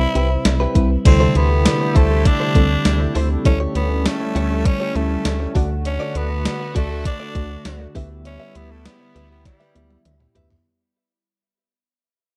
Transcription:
Already playing: fm electric piano C3 G3 C4 E4 B4 C5, tenor saxophone E4
0.00 muted clean electric guitar stroke
0.15 analog synth bass C2, clean electric guitar E4 G4 B4, closed hi-hat
0.30 muted clean electric guitar stroke
0.45 analog synth bass C2, muted clean electric guitar stroke, snare, closed hi-hat, cowbell
0.60 clean electric guitar E4 G4 B4
0.75 analog synth bass C2, fm electric piano G3 C4 E4 B4, clean electric guitar E4 G4 B4, kick, closed hi-hat
0.90 muted clean electric guitar stroke
1.05 analog synth bass D2, fm electric piano C3 D3 G3 E4 A4, analog synth pad D3 A3 E4 G4, tenor saxophone C4, muted clean electric guitar stroke, kick, closed hi-hat, crash, cowbell
1.20 clean electric guitar E4 A4 C5
1.35 analog synth bass D2, tenor saxophone B3, clean electric guitar E4 A4 C5, closed hi-hat
1.50 muted clean electric guitar stroke
1.65 muted clean electric guitar stroke, snare, closed hi-hat, tambourine, cowbell
1.80 muted clean electric guitar stroke
1.95 analog synth bass D2, tenor saxophone A3, clean electric guitar E4 A4 C5, kick, closed hi-hat
2.10 clean electric guitar E4 A4 C5
2.25 tenor saxophone D4, muted clean electric guitar stroke, kick, closed hi-hat, cowbell
2.40 clean electric guitar E4 A4 C5
2.55 analog synth bass D2, fm electric piano G3 C4 E4 A4, kick, closed hi-hat
2.70 muted clean electric guitar stroke
2.85 analog synth bass D2, snare, closed hi-hat, tambourine, cowbell
3.00 muted clean electric guitar stroke
3.15 analog synth bass D2, clean electric guitar E4 A4 C5, open hi-hat
3.30 muted clean electric guitar stroke
3.45 analog synth bass D2, fm electric piano D3 G3 C#4 E4 A4, analog synth pad G3 C#4, tenor saxophone C#4, muted clean electric guitar stroke, kick, closed hi-hat, cowbell
3.60 clean electric guitar E4 G4 C#5
3.75 analog synth bass D2, tenor saxophone B3, clean electric guitar E4 G4 C#5, closed hi-hat
3.90 muted clean electric guitar stroke
4.05 tenor saxophone A3, muted clean electric guitar stroke, snare, closed hi-hat, tambourine, cowbell
4.20 muted clean electric guitar stroke
4.35 analog synth bass D2, clean electric guitar E4 G4 C#5, closed hi-hat
4.50 clean electric guitar E4 G4 C#5
4.65 tenor saxophone C#4, muted clean electric guitar stroke, kick, closed hi-hat, cowbell
4.80 clean electric guitar E4 G4 C#5
4.95 analog synth bass D2, fm electric piano G3 C#4 E4 A4, tenor saxophone A3, muted clean electric guitar stroke, closed hi-hat
5.10 muted clean electric guitar stroke
5.25 analog synth bass D2, snare, closed hi-hat, tambourine, cowbell
5.40 muted clean electric guitar stroke
5.55 analog synth bass D2, analog synth pad D3 F#4, fm electric piano D3 A3 F#4 F#5, clean electric guitar F#4 A4 D5, kick, open hi-hat
5.70 muted clean electric guitar stroke
5.85 tenor saxophone C#4, muted clean electric guitar stroke, closed hi-hat, cowbell
6.00 clean electric guitar F#4 A4 D5
6.15 analog synth bass D2, tenor saxophone B3, clean electric guitar F#4 A4 D5, closed hi-hat
6.30 muted clean electric guitar stroke
6.45 muted clean electric guitar stroke, snare, closed hi-hat, tambourine, cowbell
6.60 muted clean electric guitar stroke
6.75 analog synth bass D2, tenor saxophone A3, clean electric guitar F#4 A4 D5, kick, closed hi-hat
6.90 clean electric guitar F#4 A4 D5
7.05 tenor saxophone D4, muted clean electric guitar stroke, kick, closed hi-hat, cowbell
7.20 clean electric guitar F#4 A4 D5
7.35 analog synth bass D2, fm electric piano A3 D4 F#4 D5, muted clean electric guitar stroke, kick, closed hi-hat
7.50 muted clean electric guitar stroke
7.65 analog synth bass D2, snare, closed hi-hat, tambourine, cowbell
7.80 muted clean electric guitar stroke
7.95 analog synth bass D2, fm electric piano D3 B3 E4 G4 E5, analog synth pad G3 B3 E4, clean electric guitar G4 B4 E5, kick, open hi-hat
8.10 muted clean electric guitar stroke
8.25 tenor saxophone C#4, muted clean electric guitar stroke, closed hi-hat, cowbell
8.40 clean electric guitar G4 B4 E5
8.55 analog synth bass D2, tenor saxophone B3, clean electric guitar G4 B4 E5, closed hi-hat
8.70 tenor saxophone A3, muted clean electric guitar stroke
8.85 tenor saxophone B3, muted clean electric guitar stroke, snare, closed hi-hat, tambourine, cowbell
9.00 muted clean electric guitar stroke
9.15 analog synth bass D2, clean electric guitar G4 B4 E5, closed hi-hat
9.30 tenor saxophone B3, clean electric guitar G4 B4 E5
9.45 tenor saxophone G3, muted clean electric guitar stroke, kick, snare, closed hi-hat, cowbell
9.60 clean electric guitar G4 B4 E5, snare
9.75 analog synth bass D2, fm electric piano B3 E4 G4 E5, muted clean electric guitar stroke, closed hi-hat, high tom
9.90 muted clean electric guitar stroke, high tom
10.05 analog synth bass D2, closed hi-hat, mid tom, cowbell
10.20 muted clean electric guitar stroke, mid tom
10.35 analog synth bass D2, clean electric guitar G4 B4 E5, closed hi-hat, floor tom
10.50 floor tom

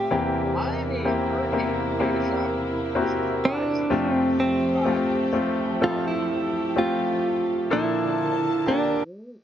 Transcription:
Already playing: grand piano A3 C4 F4 G4, clean electric guitar G4
0.09 string section E2 C3 A#3 E4, grand piano E2 E3 A#3 C4 E4 G4
1.05 grand piano A#3 C4 E4 G4
1.52 grand piano A#3 C4 E4 G4
2.00 grand piano A#3 C4 E4 G4
2.95 grand piano A#3 C4 E4 F#4
3.02 grand piano G4
3.45 clean electric guitar D4
3.90 grand piano F2 C3 A3 C4 F4 G4, string section F3 A3 G4
4.14 clean electric guitar C4
4.40 clean electric guitar C4
4.85 grand piano A3 C4 F4 G4
5.33 grand piano A3 C4 F4 G4
5.81 grand piano F3 A3 C4 A4, clean electric guitar F4, string section G4
6.08 clean electric guitar E4
6.76 grand piano A3 C4 F4 G4, clean electric guitar F4
7.70 grand piano A#2 F3 A#3 D4 A4, string section D3 A#3 A5, clean electric guitar E4
8.66 grand piano A#3 D4 F4 G4, clean electric guitar D4

